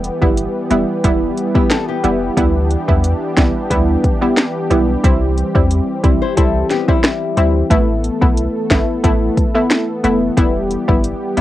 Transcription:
Already playing: analog synth pad E3 G3 B3 G4
0.04 closed hi-hat
0.22 sub bass G1, synth pluck G3 B3 E4, kick
0.37 closed hi-hat
0.70 sub bass E1, synth pluck G3 B3 E4, closed hi-hat
1.04 sub bass E1, synth pluck G3 B3 E4, kick, closed hi-hat
1.37 closed hi-hat
1.55 synth pluck G3 B3 E4, nylon-string guitar B3 G4, kick
1.71 nylon-string guitar A4, finger snap, snare, closed hi-hat
1.88 nylon-string guitar B3 G4
2.04 sub bass F1, synth pluck G3 B3 E4, closed hi-hat
2.37 sub bass D2, synth pluck G3 B3 E4, analog synth pad D4, kick, closed hi-hat
2.71 closed hi-hat
2.88 sub bass E2, synth pluck G3 B3 E4, kick
3.04 closed hi-hat
3.37 sub bass C2, synth pluck G3 B3 E4, finger snap, kick, snare, closed hi-hat
3.70 sub bass D2, synth pluck G3 B3 E4, kick, closed hi-hat
4.04 kick, closed hi-hat
4.21 synth pluck G3 B3 E4
4.37 finger snap, snare, closed hi-hat
4.70 sub bass B1, synth pluck G3 B3 E4, closed hi-hat
5.04 sub bass C2, synth pluck G3 C4 E4, analog synth pad G3 C4, kick, closed hi-hat
5.38 closed hi-hat
5.55 sub bass E2, synth pluck G3 C4 E4, kick
5.71 closed hi-hat
6.04 sub bass C2, synth pluck G3 C4 E4, kick, closed hi-hat
6.22 nylon-string guitar E4 C5
6.37 sub bass C2, synth pluck G3 C4 E4, nylon-string guitar C4 A4, kick, closed hi-hat
6.70 nylon-string guitar B3 G4, snare, closed hi-hat
6.88 synth pluck G3 C4 E4, nylon-string guitar G3 E4, kick
7.04 finger snap, cross-stick, snare, closed hi-hat
7.37 sub bass D2, synth pluck G3 C4 E4, closed hi-hat
7.70 sub bass A1, synth pluck A3 B3 E4, analog synth pad A3 B3 A4, kick, closed hi-hat
8.04 closed hi-hat
8.21 sub bass B1, synth pluck A3 B3 E4, kick
8.37 closed hi-hat
8.70 sub bass G1, synth pluck A3 B3 E4, finger snap, kick, snare, closed hi-hat
9.04 sub bass A1, synth pluck A3 B3 E4, kick, closed hi-hat
9.37 kick, closed hi-hat
9.55 synth pluck A3 B3 E4
9.71 finger snap, snare, closed hi-hat
10.04 sub bass F1, synth pluck A3 B3 E4, closed hi-hat
10.37 sub bass E1, synth pluck G3 B3 E4, analog synth pad G3 G4, kick, closed hi-hat
10.71 closed hi-hat
10.88 sub bass G1, synth pluck G3 B3 E4, kick
11.04 closed hi-hat
11.37 sub bass E1, synth pluck G3 B3 E4, closed hi-hat

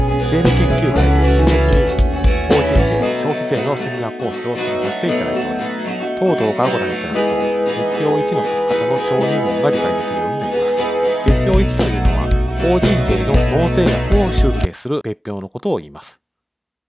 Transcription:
Already playing: upright bass B1, reed electric piano C#4 G#4 E5
0.08 steel-string acoustic guitar B3 C#4 G#4
0.18 steel-string acoustic guitar E3 B3 C#4 G#4, shaker
0.34 shaker
0.44 upright bass B1, steel-string acoustic guitar B2 E3 B3 C#4 G#4, snare, shaker
0.69 upright bass B1, steel-string acoustic guitar E3 B3 C#4 G#4, reed electric piano C#4 G#4 E5, shaker
0.86 shaker
0.94 upright bass C#2, steel-string acoustic guitar C#3 E3 A3 C#4 F#4, reed electric piano C#4 A4 F#5, shaker
1.21 steel-string acoustic guitar E3 A3 C#4 F#4, shaker
1.36 steel-string acoustic guitar A3 C#4 F#4, shaker
1.46 steel-string acoustic guitar C#3 E3 A3 C#4 F#4, snare, shaker
1.72 upright bass D#2, steel-string acoustic guitar E3 A3 C#4 F#4, kick, shaker
1.87 steel-string acoustic guitar A3 C#4 F#4, shaker
1.99 kick, shaker
2.13 steel-string acoustic guitar A3 C#4 F#4
2.24 steel-string acoustic guitar E3 A3 C#4 F#4, kick, shaker
2.40 shaker
2.50 steel-string acoustic guitar C#3 E3 A3 C#4 F#4, snare, shaker
2.75 upright bass A1, steel-string acoustic guitar E3 A3 C#4 F#4, kick, shaker
2.92 shaker
2.99 steel-string acoustic guitar B2 F#3 A3 D#4, reed electric piano B3 A4 D#5
3.03 steel-string acoustic guitar F#4
3.27 steel-string acoustic guitar F#3 A3 D#4 F#4
3.53 steel-string acoustic guitar B2 F#3 A3 D#4 F#4
3.78 steel-string acoustic guitar F#3 A3 D#4 F#4
3.94 steel-string acoustic guitar A3 D#4 F#4
4.20 steel-string acoustic guitar A3 D#4 F#4
4.30 steel-string acoustic guitar F#3 A3 D#4 F#4
4.56 steel-string acoustic guitar B2 F#3 A3 D#4 F#4
4.81 steel-string acoustic guitar F#3 A3 D#4 F#4
5.05 steel-string acoustic guitar B2 F#3 A3 D#4, reed electric piano B3 A4 D#5
5.10 steel-string acoustic guitar F#4
5.33 steel-string acoustic guitar F#3 A3 D#4 F#4
5.59 steel-string acoustic guitar B2 F#3 A3 D#4 F#4
5.84 steel-string acoustic guitar F#3 A3 D#4 F#4
6.00 steel-string acoustic guitar A3 D#4 F#4
6.26 steel-string acoustic guitar A3 D#4 F#4
6.37 steel-string acoustic guitar F#3 A3 D#4 F#4
6.62 steel-string acoustic guitar B2 F#3 A3 D#4 F#4
6.88 steel-string acoustic guitar F#3 A3 D#4 F#4
7.11 steel-string acoustic guitar E3 B3 D#4, reed electric piano G#3 E4
7.16 steel-string acoustic guitar G#4, reed electric piano D#5
7.40 steel-string acoustic guitar E3 B3 D#4 G#4
7.66 steel-string acoustic guitar E3 B3 D#4 G#4
7.91 steel-string acoustic guitar E3 B3 D#4 G#4
8.06 steel-string acoustic guitar B3 D#4 G#4
8.32 steel-string acoustic guitar B3 D#4 G#4
8.42 steel-string acoustic guitar E3 B3 D#4 G#4
8.69 steel-string acoustic guitar E3 B3 D#4 G#4
8.94 steel-string acoustic guitar E3 B3 D#4 G#4
9.19 steel-string acoustic guitar E3 B3 D#4 G#4, reed electric piano G#3 E4 D#5
9.46 steel-string acoustic guitar E3 B3 D#4 G#4
9.72 steel-string acoustic guitar E3 B3 D#4 G#4
9.98 steel-string acoustic guitar E3 B3 D#4 G#4
10.13 steel-string acoustic guitar B3 D#4 G#4
10.40 steel-string acoustic guitar B3 D#4 G#4
10.50 steel-string acoustic guitar E3 B3 D#4 G#4
10.76 steel-string acoustic guitar E3 B3 D#4 G#4
11.02 steel-string acoustic guitar E3 B3 D#4 G#4
11.26 upright bass B1, steel-string acoustic guitar B2 F#3 A3 D#4 F#4, reed electric piano B3 A4 D#5, kick
11.53 upright bass B1, steel-string acoustic guitar F#3 A3 D#4 F#4, kick
11.79 steel-string acoustic guitar B2 F#3 A3 D#4 F#4, snare
12.05 steel-string acoustic guitar F#3 A3 D#4 F#4, kick
12.21 steel-string acoustic guitar A3 D#4 F#4
12.31 kick
12.46 steel-string acoustic guitar A3 D#4 F#4
12.56 steel-string acoustic guitar F#3 A3 D#4 F#4
12.82 upright bass B1, steel-string acoustic guitar B2 F#3 A3 D#4 F#4, snare
13.08 upright bass A1, steel-string acoustic guitar F#3 A3 D#4 F#4
13.33 upright bass B1, steel-string acoustic guitar B2 F#3 A3 D#4 F#4, reed electric piano B3 A4 D#5, kick, shaker
13.50 shaker
13.59 steel-string acoustic guitar F#3 A3 D#4 F#4, shaker
13.76 shaker
13.86 steel-string acoustic guitar B2 F#3 A3 D#4 F#4, snare, shaker
14.01 shaker
14.11 upright bass A1, steel-string acoustic guitar F#3 A3 D#4 F#4, kick
14.26 steel-string acoustic guitar A3 D#4 F#4, shaker
14.38 kick, shaker
14.52 steel-string acoustic guitar A3 D#4 F#4, shaker
14.62 steel-string acoustic guitar F#3

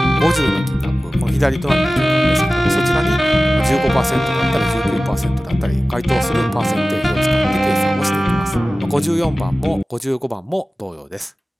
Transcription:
Already playing: tenor saxophone G4
0.03 fingered electric bass C2, clean electric guitar F3
0.17 fingered electric bass A#1, clean electric guitar D#3, tenor saxophone C5
0.36 tenor saxophone A#4
0.45 fingered electric bass G2, clean electric guitar D#3
0.58 clean electric guitar C3
0.74 fingered electric bass C2
0.84 clean electric guitar D#3
1.14 fingered electric bass C2, clean electric guitar F3
1.28 clean electric guitar D#3
1.55 clean electric guitar F3, muted fingered electric bass stroke
1.69 fingered electric bass C2, clean electric guitar F3, tenor saxophone D#4
1.85 tenor saxophone F4
1.96 fingered electric bass C3, clean electric guitar D#3, tenor saxophone D#4
2.24 fingered electric bass C2, clean electric guitar F3
2.38 fingered electric bass A#1, clean electric guitar D#3, tenor saxophone G4
2.50 tenor saxophone F4
2.65 fingered electric bass G2, clean electric guitar D#3
2.79 clean electric guitar C3
2.93 fingered electric bass C2
3.06 clean electric guitar D#3
3.18 tenor saxophone D#4
3.33 fingered electric bass C2, clean electric guitar F3
3.48 clean electric guitar D#3
3.60 tenor saxophone C4
3.73 clean electric guitar F3, muted fingered electric bass stroke
3.87 fingered electric bass C2, clean electric guitar F3, tenor saxophone A#3
4.15 fingered electric bass C3, clean electric guitar D#3
4.42 fingered electric bass C2, clean electric guitar F3
4.57 fingered electric bass A#1, clean electric guitar D#3
4.84 fingered electric bass G2, clean electric guitar D#3
4.97 clean electric guitar C3
5.12 fingered electric bass C2
5.24 clean electric guitar D#3
5.51 fingered electric bass C2, clean electric guitar F3
5.65 clean electric guitar G3
5.93 clean electric guitar F3, muted fingered electric bass stroke
6.04 fingered electric bass C2, clean electric guitar F3
6.09 tenor saxophone C4
6.23 tenor saxophone A#3
6.32 fingered electric bass A#2, clean electric guitar D#3, tenor saxophone A#3
6.48 fingered electric bass G2
6.61 clean electric guitar F3, tenor saxophone C4
6.76 clean electric guitar D#3, tenor saxophone D#4
7.04 fingered electric bass C2, clean electric guitar D#3, tenor saxophone F4
7.15 clean electric guitar C3, tenor saxophone D#4
7.31 fingered electric bass C2
7.44 fingered electric bass G2, tenor saxophone C4
7.71 clean electric guitar F3
7.86 clean electric guitar D#3
8.01 tenor saxophone G3
8.12 clean electric guitar D3
8.26 fingered electric bass C2, clean electric guitar F3
8.54 fingered electric bass A#2, clean electric guitar D#3
8.69 fingered electric bass G2
8.82 clean electric guitar F3
8.98 clean electric guitar D#3
9.24 fingered electric bass C2, clean electric guitar D#3
9.38 clean electric guitar C3
9.52 fingered electric bass C2
9.65 fingered electric bass G2, clean electric guitar D#3

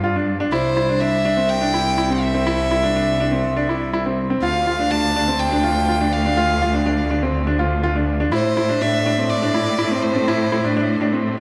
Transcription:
Already playing: cello section G2
0.04 upright piano F4
0.16 upright piano D4
0.40 upright piano D4
0.52 cello section C2, upright piano E4, violin C5
0.77 upright piano E4
0.89 upright piano D4
1.00 upright piano D4, violin E5
1.25 upright piano D4
1.37 upright piano C4
1.49 violin G5
1.61 upright piano D4
1.74 upright piano E4
1.98 upright piano E4
2.10 upright piano C4
2.22 violin E5
2.35 upright piano C4
2.47 upright piano E4
2.71 upright piano E4
2.83 upright piano D4
2.96 upright piano D4
3.20 upright piano D4
3.32 upright piano C4
3.57 upright piano D4
3.69 upright piano E4
3.93 upright piano E4
4.06 upright piano C4
4.30 upright piano C4
4.42 cello section D2, upright piano F4, violin F5
4.67 upright piano F4
4.79 upright piano D4
4.91 upright piano D4, violin A5
5.16 upright piano D4
5.28 upright piano C4
5.40 violin G5
5.52 upright piano D4
5.64 upright piano F4
5.88 upright piano F4
6.01 upright piano D4
6.12 violin F5
6.25 upright piano D4
6.37 upright piano F4
6.62 upright piano F4
6.74 upright piano D4
6.86 upright piano D4
7.10 upright piano D4
7.23 upright piano C4
7.47 upright piano D4
7.59 upright piano F4
7.83 upright piano F4
7.96 upright piano D4
8.20 upright piano D4
8.32 cello section A2, upright piano E4, violin C5
8.57 upright piano E4
8.69 upright piano D4
8.81 upright piano D4, violin E5
9.06 upright piano D4
9.18 upright piano C4
9.30 violin D5
9.42 upright piano D4
9.54 upright piano E4
9.79 upright piano E4
9.91 upright piano C4
10.03 violin C5
10.16 upright piano C4
10.28 upright piano E4
10.52 upright piano E4
10.65 upright piano D4
10.77 upright piano D4
11.01 upright piano D4
11.13 upright piano C4

